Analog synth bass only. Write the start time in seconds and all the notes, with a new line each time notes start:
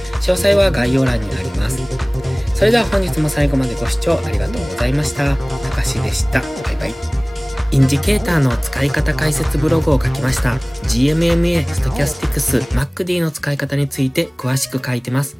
Already playing: G1
0.38 F2
0.85 C2
1.31 D#2
1.54 C2
1.78 G1
2.24 F2
2.84 G1
3.40 C2
3.64 G1
4.10 F2
4.57 C2
5.03 D#2
5.26 C2
5.50 G1
5.96 F2
7.02 D#2
7.12 C2
7.36 G1
7.82 F2
8.29 C2
8.75 D#2
8.99 C2
9.22 G1
9.68 F2
10.28 G1
10.85 C2
11.08 G1
11.54 F2
12.01 C2
12.47 D#2
12.71 C2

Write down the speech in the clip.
詳細は概要欄にあります。それでは本日も最後までご視聴ありがとうございました。たかしでした。バイバイ。インジケーターの使い方解説ブログを書きました。GMMA、ストキャスティクス、 MACD の使い方について詳しく書いてます。